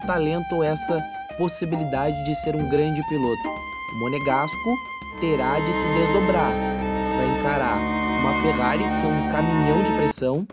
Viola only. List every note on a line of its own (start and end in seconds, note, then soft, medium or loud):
0.88 1.53 D#4 soft
1.74 2.39 D#4 soft
3.44 4.09 D#4 soft
4.30 4.94 D#4 soft
5.14 6.77 D#4 medium
6.82 7.63 D#4 medium
7.64 9.29 D#4 medium
9.32 10.11 D#4 medium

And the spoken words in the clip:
talento ou essa possibilidade de ser um grande piloto. O Monegasco terá de se desdobrar para encarar uma Ferrari que é um caminhão de pressão,